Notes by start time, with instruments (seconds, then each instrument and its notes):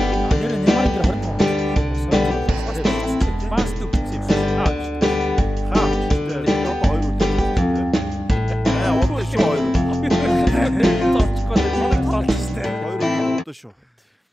Already playing: upright bass G1, steel-string acoustic guitar G2 D3 G3 B3 G4
0.12 steel-string acoustic guitar B3 G4, ride
0.31 upright bass D2, steel-string acoustic guitar D3, kick, ride
0.49 ride
0.66 steel-string acoustic guitar D3 G3 B3 G4, snare, ride
0.85 steel-string acoustic guitar B3 G4, kick, ride
1.04 upright bass G1, steel-string acoustic guitar G2, kick, closed hi-hat
1.23 closed hi-hat
1.39 upright bass D2, steel-string acoustic guitar D3 G3 B3 G4, snare, closed hi-hat
1.59 closed hi-hat
1.76 upright bass C2, steel-string acoustic guitar D3, kick, closed hi-hat
1.95 closed hi-hat
2.11 upright bass B1, steel-string acoustic guitar D3 G3 B3 G4, snare, closed hi-hat
2.30 steel-string acoustic guitar B3 G4, closed hi-hat
2.49 upright bass A1, steel-string acoustic guitar A2, kick, crash
2.67 closed hi-hat
2.84 steel-string acoustic guitar E3 A3 C4 E4, snare, closed hi-hat
3.03 steel-string acoustic guitar C4 E4, closed hi-hat
3.20 upright bass E1, steel-string acoustic guitar B2, kick, closed hi-hat
3.40 closed hi-hat
3.57 steel-string acoustic guitar A2, snare, closed hi-hat
3.76 closed hi-hat
3.93 upright bass G1, steel-string acoustic guitar G2, kick, closed hi-hat
4.12 closed hi-hat
4.29 steel-string acoustic guitar D3 G3 B3 G4, snare, closed hi-hat
4.48 closed hi-hat
4.66 upright bass D2, steel-string acoustic guitar D3, kick, closed hi-hat
4.84 closed hi-hat
5.01 steel-string acoustic guitar D3 G3 B3 G4, snare, closed hi-hat
5.21 closed hi-hat
5.38 upright bass G1, steel-string acoustic guitar G2, kick, closed hi-hat
5.57 closed hi-hat
5.75 steel-string acoustic guitar D3 G3 B3 G4, snare, closed hi-hat
5.93 steel-string acoustic guitar B3 G4, closed hi-hat
6.10 upright bass D2, steel-string acoustic guitar D3, kick, closed hi-hat
6.29 closed hi-hat
6.46 steel-string acoustic guitar D3 G3 B3 G4, snare, closed hi-hat
6.65 steel-string acoustic guitar B3 G4, closed hi-hat
6.84 upright bass G1, steel-string acoustic guitar G2, kick, closed hi-hat
7.02 closed hi-hat
7.20 steel-string acoustic guitar D3 G3 B3 G4, snare, closed hi-hat
7.39 steel-string acoustic guitar B3 G4, kick, closed hi-hat
7.57 upright bass D2, steel-string acoustic guitar F2, kick, closed hi-hat
7.76 closed hi-hat
7.93 steel-string acoustic guitar G2, snare, closed hi-hat
8.12 closed hi-hat
8.30 upright bass A1, steel-string acoustic guitar A2, kick, closed hi-hat
8.48 closed hi-hat
8.65 steel-string acoustic guitar E3 A3 C4 E4, snare, closed hi-hat
8.84 steel-string acoustic guitar C4 E4, closed hi-hat
9.02 upright bass A1, steel-string acoustic guitar E2, kick, closed hi-hat
9.21 closed hi-hat
9.37 upright bass G1, steel-string acoustic guitar E3 A3 C4 E4, snare, closed hi-hat
9.56 steel-string acoustic guitar C4 E4, closed hi-hat
9.74 upright bass F1, steel-string acoustic guitar F2, kick, closed hi-hat
9.93 closed hi-hat
10.10 steel-string acoustic guitar F3 A3 C4 F4, snare, closed hi-hat
10.28 steel-string acoustic guitar C4 F4, closed hi-hat
10.47 upright bass B1, steel-string acoustic guitar C3, kick, closed hi-hat
10.65 closed hi-hat
10.83 upright bass A1, steel-string acoustic guitar F3 A3 C4 F4, snare, closed hi-hat
11.01 steel-string acoustic guitar C4 F4, closed hi-hat
11.20 upright bass G1, steel-string acoustic guitar G2, kick, closed hi-hat
11.38 closed hi-hat
11.55 upright bass D2, steel-string acoustic guitar D3 G3 B3 G4, snare, closed hi-hat
11.73 steel-string acoustic guitar B3 G4, closed hi-hat
11.91 upright bass C2, steel-string acoustic guitar F2, kick, closed hi-hat
12.11 closed hi-hat
12.28 upright bass B1, steel-string acoustic guitar G2, snare, closed hi-hat
12.47 closed hi-hat
12.64 steel-string acoustic guitar A2
13.00 steel-string acoustic guitar E3 A3 C4 E4
13.20 steel-string acoustic guitar C4 E4
13.38 steel-string acoustic guitar E2